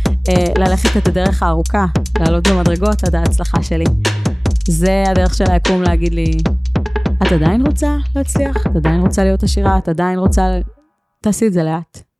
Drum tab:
CC |------------------------------------------------------------------------------------------------|------------------------------------------------------------------------------------------------|------------------------------------------------------------------------------------------------|------------------------------------------------------------------------------------------------|
HH |x-----------x--x--x--x--x-----------o-----------x-----------x-----------x-----------------------|x-----------------------x-----------x-----------x-----------x-----x-----x---x---x---x-----------|x-----------x-----------x-----------x-----------x-----------x-----------x--x--x--x--x-----------|x-----------x-----------x-----------x-----------x-----------x-----------x-----------x---x---x---|
CP |------------------------------------------------x-----------------------------------------------|------------------------------------------------x-----------------------------------------------|------------------------------------------------x-----------------------------------------------|------------------------------------------------x-----------------------------------------------|
SD |------------------------------r-----------------o-----------------------------------------------|------------------------------r-----------------o-----------------------------------------------|------------------------------------------------o-----------------------------------------------|------------------------------------------------o-----------------------------------------------|
BD |o-----------------o-----------------o-----------------------o-----------o-----------------------|------------------o-----------------o-----------------------o-----------------------------------|o-----------------o-----------------o-----------------------o-----------o-----------------------|------------------o-----------------o-----------------------o-----------------------------------|

CC |------------------------------------------------------------------------------------------------|------------------------------------------------------------------------------------------------|------------------------------------x-----------------------------------------------------------|
HH |x-----------x-----------x-----------x-----------x-----------x-----------x--x--x--x--x-----------|x-----------o-----------x-----------x-----------x-----------x-----------x-----------x--x--x--x--|------------------------------------------------------------------------------------------------|
CP |------------------------------------------------x-----------------------------------------------|------------------------------------------------x-----------------------------------------------|------------------------------------------------------------------------------------------------|
SD |------------------------r-----r-----------------o-----------------------------------------------|------------------------r-----r-----------------o-----------------------------------------------|o-----------------------------------------------------------------------------------------------|
BD |o-----------------o-----------------o-----------------------o-----------o-----------------------|------------------o-----------------o-----------------------o-----------------------------------|o-----------------------------------o-----------------------------------------------------------|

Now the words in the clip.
אה, ללכת את הדרך הארוכה, לעלות במדרגות עד ההצלחה שלי. זה הדרך של היקום להגיד לי, את עדיין רוצה להצליח? את עדיין רוצה להיות עשירה? את עדיין רוצה... תעשי את זה לאט.